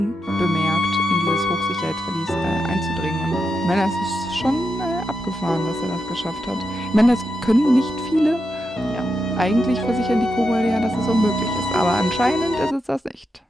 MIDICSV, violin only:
0, 0, Header, 1, 2, 480
1, 0, Start_track
1, 0, Key_signature, 2, "minor"
1, 0, Tempo, 1018676
1, 126, Time_signature, 4, 2, 24, 8
1, 1568, Tempo, 1075269
1, 3008, Tempo, 1094891
1, 3974, Key_signature, 5, "major"
1, 4928, Tempo, 1056338
1, 5738, End_track
2, 0, Start_track
2, 0, Title_t, "Violin"
2, 0, Program_c, 0, 40
2, 125, Note_on_c, 0, 85, 67
2, 840, Note_on_c, 0, 83, 51
2, 847, Note_off_c, 0, 85, 0
2, 1069, Note_on_c, 0, 81, 55
2, 1076, Note_off_c, 0, 83, 0
2, 1567, Note_on_c, 0, 82, 53
2, 1574, Note_off_c, 0, 81, 0
2, 2044, Note_off_c, 0, 82, 0
2, 2047, Note_on_c, 0, 83, 47
2, 3713, Note_off_c, 0, 83, 0
2, 3723, Note_on_c, 0, 76, 43
2, 3978, Note_on_c, 0, 75, 48
2, 3984, Note_off_c, 0, 76, 0
2, 4418, Note_on_c, 0, 80, 41
2, 4425, Note_off_c, 0, 75, 0
2, 4444, Note_on_c, 0, 78, 59
2, 4450, Note_off_c, 0, 80, 0
2, 4930, Note_on_c, 0, 83, 73
2, 4937, Note_off_c, 0, 78, 0
2, 5656, Note_on_c, 0, 82, 69
2, 5662, Note_off_c, 0, 83, 0
2, 5738, Note_off_c, 0, 82, 0
2, 5738, End_track
0, 0, End_of_file